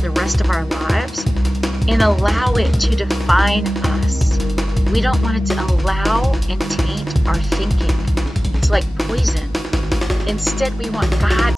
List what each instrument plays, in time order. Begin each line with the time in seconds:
Already playing: 808-style bass C2
0.16 snare, open hi-hat
0.26 snare
0.34 kick, closed hi-hat
0.44 snare
0.53 closed hi-hat
0.71 snare, open hi-hat
0.81 snare
0.90 808-style bass D2, snare, closed hi-hat
0.99 snare
1.08 closed hi-hat
1.18 snare
1.26 808-style bass C2, kick, closed hi-hat
1.37 snare
1.45 snare, closed hi-hat
1.55 closed hi-hat
1.63 snare, closed hi-hat
1.73 snare
1.82 kick, closed hi-hat
1.91 snare
2.00 808-style bass D#2, snare, closed hi-hat
2.10 snare
2.18 kick, closed hi-hat
2.28 snare, closed hi-hat
2.37 snare
2.47 kick, closed hi-hat
2.55 808-style bass D2, closed hi-hat
2.65 snare
2.74 808-style bass C2, kick, closed hi-hat
2.84 snare
2.92 closed hi-hat
3.11 snare, open hi-hat
3.21 snare
3.29 kick, closed hi-hat
3.39 snare
3.47 closed hi-hat
3.66 snare, closed hi-hat
3.76 snare
3.84 808-style bass C2, snare, closed hi-hat
3.94 snare
4.03 808-style bass C2, closed hi-hat
4.21 808-style bass G1, kick, closed hi-hat
4.31 snare
4.40 snare, closed hi-hat
4.50 closed hi-hat
4.58 snare, closed hi-hat
4.68 snare
4.76 kick, closed hi-hat
4.87 snare
4.94 808-style bass A1, closed hi-hat
5.13 808-style bass C2, snare, closed hi-hat
5.23 snare
5.50 snare, open hi-hat
5.60 snare
5.68 808-style bass G1, kick, closed hi-hat
5.79 snare
5.87 closed hi-hat
6.05 snare, open hi-hat
6.16 snare
6.24 kick, closed hi-hat
6.34 snare
6.42 closed hi-hat
6.61 snare, open hi-hat
6.70 snare
6.79 808-style bass A1, snare, closed hi-hat
6.89 snare
6.97 closed hi-hat
7.07 snare
7.16 808-style bass G1, kick, closed hi-hat
7.26 snare
7.34 snare, closed hi-hat
7.44 closed hi-hat
7.52 snare, closed hi-hat
7.62 snare
7.71 kick, closed hi-hat
7.81 snare
7.89 808-style bass G#1, snare, closed hi-hat
7.99 snare
8.08 kick, closed hi-hat
8.17 snare, closed hi-hat
8.26 snare
8.36 kick, closed hi-hat
8.45 808-style bass A#1, closed hi-hat
8.54 snare
8.63 808-style bass G#1, kick, closed hi-hat
8.73 snare
8.81 closed hi-hat
9.00 snare, open hi-hat
9.09 snare
9.18 kick, closed hi-hat
9.28 snare
9.37 closed hi-hat
9.55 snare, open hi-hat
9.65 snare
9.73 808-style bass G#1, snare, open hi-hat
9.83 snare
9.92 808-style bass G#1, snare, open hi-hat
10.01 snare, open hi-hat
10.10 808-style bass G#1, snare, open hi-hat
10.20 snare
10.28 snare, closed hi-hat
10.38 closed hi-hat
10.47 snare, closed hi-hat
10.57 snare
10.65 closed hi-hat
10.84 snare, closed hi-hat
10.94 snare
11.02 808-style bass A#1, snare, open hi-hat
11.12 snare, open hi-hat
11.21 808-style bass B1, kick, closed hi-hat
11.31 snare, open hi-hat
11.39 snare, open hi-hat
11.49 snare